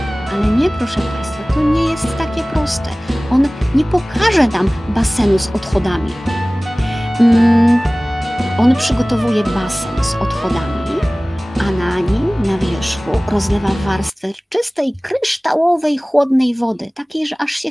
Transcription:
Already playing: C#2 A2 F#3 G5
0.10 F#5
0.25 A2 F#3 E5, snare, closed hi-hat
0.43 E2 A2 E3, kick, closed hi-hat
0.79 A2 E3, closed hi-hat
0.96 C#2 A2 F#3 E5, snare, closed hi-hat
1.32 A2 F#3, closed hi-hat
1.48 A1 A2 E3, kick, snare, closed hi-hat
1.52 C#5
1.85 A2 E3 E5, closed hi-hat
2.02 C#2 A2 F#3, snare, closed hi-hat
2.38 A2 F#3, closed hi-hat
2.55 E2 A2 E3, kick, closed hi-hat
2.91 A2 E3, closed hi-hat
3.08 C#2 A2 F#3, snare, closed hi-hat
3.44 A2 F#3, closed hi-hat
3.61 A1 A2 E3, kick, closed hi-hat
3.97 A2 E3, closed hi-hat
4.14 C#2 A2 F#3, snare, closed hi-hat
4.49 A2 F#3, snare, closed hi-hat
4.67 E2 A2 E3, kick, closed hi-hat
5.02 A2 E3, kick, closed hi-hat
5.19 C#2 A2 F#3, snare, closed hi-hat
5.55 A2 F#3, closed hi-hat
5.72 D2 D3 A3, kick, closed hi-hat
6.08 D3 A3, snare, closed hi-hat
6.25 F#2 D3 B3 A5, snare, closed hi-hat
6.61 D3 B3, closed hi-hat
6.66 F#5
6.78 A2 D3 A3, kick, closed hi-hat
6.83 F#5
7.14 D3 A3, closed hi-hat
7.31 F#2 D3 B3, snare, closed hi-hat
7.37 A5
7.67 D3 B3, closed hi-hat
7.85 D2 D3 A3 F#5, kick, closed hi-hat
8.20 D3 A3, snare, closed hi-hat
8.25 F#5
8.38 F#2 D3 B3, snare, closed hi-hat
8.73 D3 B3 E5, snare, closed hi-hat
8.91 A2 D3 A3, kick, closed hi-hat
9.23 D3 D5
9.27 A3, closed hi-hat
9.44 G#1 D3 B3 E5, snare, closed hi-hat
9.80 D3 B3, snare, closed hi-hat
9.97 A1 A2 E3 C#5, kick, snare, closed hi-hat
10.32 A2 E3 E5, snare, closed hi-hat
10.49 C#2 A2 F#3, snare, closed hi-hat
10.86 A2 F#3, closed hi-hat
11.03 E2 A2 E3 D5, kick, closed hi-hat
11.38 A2 E3, closed hi-hat
11.55 C#2 A2 F#3, snare, closed hi-hat
11.91 A2 F#3, closed hi-hat
12.08 A1 A2 E3, kick, closed hi-hat
12.44 A2 E3, closed hi-hat
12.61 C#2 A2 F#3, snare, closed hi-hat
12.97 A2 F#3, closed hi-hat
13.14 E2 A2 E3, kick, closed hi-hat
13.49 A2 E3, kick, closed hi-hat
13.66 D2 A2 F#3, snare, closed hi-hat
14.03 A2 F#3, closed hi-hat

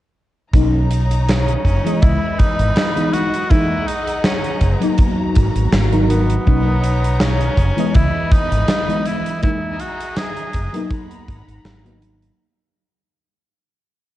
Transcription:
0.53 B1 F#3 A#3 C#4 D#4 C#5 A#5, kick, closed hi-hat
0.91 closed hi-hat
1.11 closed hi-hat
1.28 C#4, snare, closed hi-hat
1.48 closed hi-hat
1.65 F#1, kick, closed hi-hat
1.84 E3 G#3 B3 D#5, closed hi-hat
2.01 C#2 E3 E4 D#5 B5, kick, closed hi-hat
2.39 D#4, kick, closed hi-hat
2.59 G#1, closed hi-hat
2.76 snare, closed hi-hat
2.96 E3 G#3 B3 D#4, closed hi-hat
3.13 F#4, closed hi-hat
3.34 closed hi-hat
3.49 E3 G#3 A#3 D#4 E4 G#4 F#5 A#5, kick, closed hi-hat
3.87 D#4, closed hi-hat
4.07 closed hi-hat
4.24 C#4, snare, closed hi-hat
4.44 closed hi-hat
4.61 F#1, kick, closed hi-hat
4.80 F#3 A#3 B3 D#4, closed hi-hat
4.98 F#4, kick, closed hi-hat
5.35 G#1, kick, closed hi-hat
5.56 G#1, closed hi-hat
5.72 G#1, snare, closed hi-hat
5.92 F#3 B3 D#4 A#4, closed hi-hat
6.10 B3, closed hi-hat
6.30 closed hi-hat
6.46 B1 F#3 A#3 C#4 D#4 C#5 A#5, kick, closed hi-hat
6.84 closed hi-hat
7.04 closed hi-hat
7.20 C#4, snare, closed hi-hat
7.41 closed hi-hat
7.57 F#1, kick, closed hi-hat
7.76 E3 G#3 B3 D#5, closed hi-hat
7.95 C#2 E3 E4 D#5 B5, kick, closed hi-hat
8.32 D#4, kick, closed hi-hat
8.52 G#1, closed hi-hat
8.68 snare, closed hi-hat
8.88 E3 G#3 B3 D#5, closed hi-hat
9.05 E4, closed hi-hat
9.26 closed hi-hat
9.42 E3 G#3 A#3 D#4 E4 G#4 D#5 E5 A#5, kick, closed hi-hat
9.80 F#4, closed hi-hat
10.01 closed hi-hat
10.16 G#4, snare, closed hi-hat
10.37 closed hi-hat
10.53 F#1, kick, closed hi-hat
10.73 F#3 A#3 B3 D#4, closed hi-hat
10.90 F#5 A#5 B5, kick, closed hi-hat
11.11 closed hi-hat
11.28 G#1, kick, closed hi-hat
11.48 G#1, closed hi-hat
11.64 G#1, snare, closed hi-hat
11.84 F#3 A#3 B3 D#4, closed hi-hat
12.01 F#3 A#3 B3 D#4, closed hi-hat
12.22 closed hi-hat

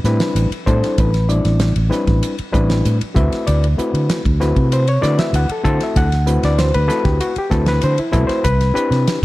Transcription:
0.04 A2 G3 C4 D4 E4 B4, snare, hi-hat pedal
0.20 snare, ride
0.35 A1, hi-hat pedal, ride
0.52 ride
0.66 A2 G3 C4 D4 E4 A4 C5, kick, hi-hat pedal
0.84 snare, ride
0.98 A1 B4, kick, hi-hat pedal, ride
1.14 snare, ride
1.29 G3 C4 D4 E4 D5, hi-hat pedal
1.45 A1, snare, ride
1.60 snare, hi-hat pedal, ride
1.76 A1, ride
1.89 G3 C4 D4 E4 B4, snare, hi-hat pedal
2.07 A1, kick, snare, ride
2.23 hi-hat pedal, ride
2.38 muted fretless electric bass stroke, ride
2.52 A1 G3 C4 D4 E4 B4, kick, hi-hat pedal
2.70 snare, ride
2.85 A2, hi-hat pedal, ride
3.01 muted fretless electric bass stroke, ride
3.14 D2 A3 C4 E4 F#4 B4 E5, kick, hi-hat pedal
3.32 muted fretless electric bass stroke, snare, ride
3.47 D2 D5, hi-hat pedal, ride
3.64 ride
3.77 A3 C4 E4 F#4 B4, muted fretless electric bass stroke, hi-hat pedal
3.94 D3, ride
4.10 snare, hi-hat pedal, ride
4.25 D2, kick, ride
4.40 A3 C4 E4 F#4 B4, snare, hi-hat pedal
4.56 C3, kick, ride
4.72 C5, hi-hat pedal, ride
4.88 C#5, ride
5.01 D3 A3 C4 E4 F#4 B4 D5, snare, hi-hat pedal
5.19 E5, snare, ride
5.33 D2 F#5, hi-hat pedal, ride
5.49 A4, muted fretless electric bass stroke, ride
5.64 D3 A3 C4 E4 F#4 A4 C5, kick, hi-hat pedal
5.80 E5, snare, ride
5.96 D2 F#5, kick, hi-hat pedal, ride
6.12 snare, ride
6.26 A3 C4 E4 F#4 B4, hi-hat pedal
6.43 D2 D5, snare, ride
6.58 C5, snare, hi-hat pedal, ride
6.74 D2 B4, ride
6.88 A3 C4 E4 F#4 A4 B4, snare, hi-hat pedal
7.05 D2 G4, kick, snare, ride
7.21 F#4, hi-hat pedal, ride
7.36 G4, muted fretless electric bass stroke, ride
7.50 D2 A3 C4 E4 F#4 A4 B4, kick, snare, hi-hat pedal
7.66 B4, snare, ride
7.82 D3 C5, hi-hat pedal, ride
7.98 E4, muted fretless electric bass stroke, ride
8.12 C2 A3 C4 E4 F#4 A4 B4, kick, hi-hat pedal
8.27 C5, muted fretless electric bass stroke, snare, ride
8.44 C2 B4, kick, hi-hat pedal, ride
8.61 snare, ride
8.74 C4 D4 E4 G4 B4, muted fretless electric bass stroke, hi-hat pedal
8.91 C3, snare, ride
9.07 snare, hi-hat pedal, ride

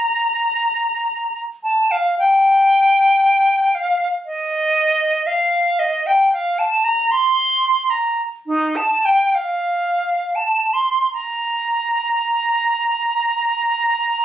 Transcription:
Already playing: A#5
1.63 A5
1.91 F5
2.18 G5
3.75 F5
4.25 D#5
5.26 F5
5.79 D#5
6.06 G5
6.33 F5
6.58 A5
6.84 A#5
7.11 C6
7.90 A#5
8.46 D#4
8.76 A5
9.05 G5
9.35 F5
10.35 A5
10.73 C6
11.13 A#5

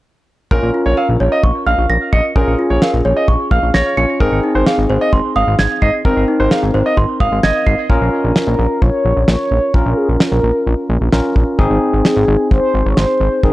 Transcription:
0.51 A#1 C#4 F4 A#4, kick
0.63 A#1
0.74 F4
0.86 A#1 C#5
0.97 A#4 F5
1.09 A#1
1.20 A#1 C#5
1.32 D#5
1.43 A#1 C#6, kick
1.67 A#1 F5 F6
1.78 A#1
1.90 A#1 A#6
2.13 A#1 D#5 C#7, kick
2.36 A#1 C#4 F4 G#4 A#4, kick
2.47 A#1
2.59 F4
2.70 A#1 C#5
2.82 A#4 F5, snare
2.94 A#1
3.05 A#1 C#5
3.17 D#5
3.28 A#1 C#6, kick
3.51 A#1 F5 F6, kick
3.63 A#1
3.74 A#1 C#5 A#6, snare
3.97 A#1 C#4 F4 C#5 C#7
4.20 G#1 C4 D#4 G#4 A#4, kick
4.32 G#1
4.43 D#4
4.55 G#1 C5
4.67 G#4 F5, snare
4.78 G#1
4.90 G#1 C5
5.01 D#5
5.13 G#1 C6, kick
5.36 G#1 F5 D#6
5.47 G#1
5.59 G#1 G#6, snare
5.82 G#1 D#5 C7, kick
6.05 G#1 C4 D#4 A#4, kick
6.17 G#1
6.28 D#4
6.40 G#1 C5
6.51 G#4 F5, snare
6.63 G#1
6.74 G#1 C5
6.86 D#5
6.97 G#1 C6, kick
7.20 G#1 F5 D#6, kick
7.32 G#1
7.43 G#1 D#5 G#6, snare
7.66 G#1 C7, kick
7.90 A#1 C#4 F4 A#4, kick
8.01 A#1
8.24 A#1
8.36 A#4, snare
8.47 A#1
8.59 A#1
8.82 A#1 C#5, kick
9.05 A#1
9.16 A#1
9.28 A#1 C#5, snare
9.51 A#1
9.74 A#1 C#4 F4 A#4, kick
9.86 A#1
9.97 G#4
10.09 A#1
10.20 A#4, snare
10.32 A#1
10.43 A#1
10.67 A#1
10.89 A#1
11.01 A#1
11.12 A#1 C#4 F4 A#4, snare
11.36 A#1, kick
11.59 G#1 C4 D#4 G#4, kick
11.70 G#1
11.93 G#1
12.05 G#4, snare
12.16 G#1
12.28 G#1
12.51 G#1 C5, kick
12.74 G#1
12.86 G#1
12.90 C#5
12.97 G#1 C5, snare
13.20 G#1
13.43 G#1 C4 D#4 G#4 A#4, kick

